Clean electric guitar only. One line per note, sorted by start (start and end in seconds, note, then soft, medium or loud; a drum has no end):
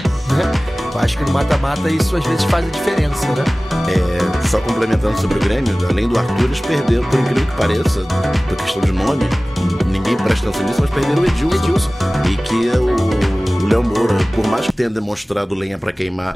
0.05 0.19 F#4 loud
0.05 0.19 A4 medium
0.05 0.19 B4 loud
0.05 0.19 D5 loud
0.29 muted clean electric guitar stroke soft
0.67 0.78 F#4 medium
0.67 0.78 A4 medium
0.67 0.79 B4 medium
0.67 0.79 D5 medium
0.92 muted clean electric guitar stroke soft
1.02 1.22 D4 medium
1.02 1.22 A4 medium
1.02 1.22 B4 medium
1.02 1.22 C#5 medium
1.40 1.71 D4 medium
1.40 1.71 A4 medium
1.40 1.71 B4 medium
1.40 1.71 E5 medium
2.00 2.14 F#4 loud
2.00 2.14 G4 medium
2.00 2.14 A4 medium
2.00 2.14 B4 loud
2.25 muted clean electric guitar stroke soft
2.62 2.72 F#4 medium
2.62 2.72 G4 medium
2.62 2.74 A4 medium
2.62 2.74 B4 medium
2.73 3.22 E4 medium
2.73 3.22 F#4 medium
2.73 3.22 G4 medium
2.73 3.23 D5 loud
3.22 3.35 F#5 medium
3.36 3.66 E4 medium
3.36 3.66 F#4 medium
3.36 3.66 G4 medium
3.36 3.46 D5 medium
3.71 3.94 E5 medium
3.95 4.09 F#4 loud
3.95 4.09 A4 medium
3.95 4.09 B4 loud
3.95 4.09 D5 loud
4.20 muted clean electric guitar stroke soft
4.57 4.68 F#4 medium
4.57 4.69 A4 medium
4.57 4.69 B4 medium
4.57 4.69 D5 medium
4.82 muted clean electric guitar stroke soft
4.92 5.12 D4 medium
4.92 5.12 A4 medium
4.92 5.12 B4 medium
4.92 5.12 C#5 medium
5.30 5.61 D4 medium
5.30 5.61 A4 medium
5.30 5.61 B4 medium
5.30 5.61 C#5 medium
5.90 6.04 F#4 loud
5.90 6.04 G4 medium
5.90 6.04 A4 medium
5.90 6.04 B4 loud
6.15 muted clean electric guitar stroke soft
6.52 6.62 F#4 medium
6.52 6.63 G4 medium
6.52 6.64 A4 medium
6.52 6.64 B4 medium
6.63 7.12 E4 medium
6.63 7.12 F#4 medium
6.63 7.13 G4 medium
6.63 7.13 D5 loud
7.26 7.56 E4 medium
7.26 7.56 F#4 medium
7.26 7.56 G4 medium
7.26 7.56 D5 medium
7.85 7.99 F#4 loud
7.85 7.99 A4 medium
7.85 7.99 B4 loud
7.85 8.00 D5 loud
8.10 muted clean electric guitar stroke soft
8.48 8.59 F#4 loud
8.48 8.59 A4 medium
8.48 8.59 B4 medium
8.48 8.59 D5 medium
8.72 muted clean electric guitar stroke soft
8.83 9.02 D4 medium
8.83 9.02 A4 medium
8.83 9.02 B4 medium
8.83 9.02 C#5 medium
9.21 9.51 D4 medium
9.21 9.51 A4 medium
9.21 9.51 B4 medium
9.21 9.51 C#5 medium
9.80 9.94 F#4 loud
9.80 9.94 G4 medium
9.80 9.95 A4 medium
9.80 9.95 B4 loud
10.05 muted clean electric guitar stroke soft
10.43 10.53 F#4 loud
10.43 10.53 G4 medium
10.43 10.54 A4 medium
10.43 10.54 B4 medium
10.54 11.03 E4 medium
10.54 11.03 F#4 medium
10.54 11.03 G4 medium
10.54 11.03 D5 loud
11.16 11.27 E4 medium
11.16 11.46 F#4 medium
11.16 11.46 G4 medium
11.16 11.46 D5 medium
11.27 11.73 B5 medium
11.76 11.90 F#4 loud
11.76 11.90 A4 medium
11.76 11.90 B4 loud
11.76 11.90 D5 loud
12.00 muted clean electric guitar stroke soft
12.38 12.49 F#4 medium
12.38 12.49 A4 medium
12.38 12.49 B4 medium
12.38 12.50 D5 medium
12.63 muted clean electric guitar stroke soft
12.73 12.92 D4 medium
12.73 12.93 A4 medium
12.73 12.93 B4 medium
12.73 12.93 C#5 medium
13.11 13.41 D4 medium
13.11 13.41 A4 medium
13.11 13.41 B4 medium
13.11 13.42 C#5 medium
13.71 13.85 F#4 loud
13.71 13.85 G4 medium
13.71 13.85 A4 medium
13.71 13.85 B4 loud
13.95 muted clean electric guitar stroke soft
14.33 14.43 F#4 medium
14.33 14.43 G4 medium
14.33 14.44 A4 medium
14.33 14.43 D5 medium
14.44 14.70 E4 medium
14.44 14.70 F#4 medium
14.44 14.70 G4 medium
14.44 14.70 D5 medium
14.44 14.67 A5 medium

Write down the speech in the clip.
né? Eu acho que no mata-mata isso às vezes faz a diferença, né? É, só complementando sobre o Grêmio, além do Arthur, eles perderam, por incrível que pareça, por questão de nome, ninguém presta atenção nisso, mas perderam o Edilson. Edilson. E que é o, o Léo Moura, por mais que tenha demonstrado lenha para queimar,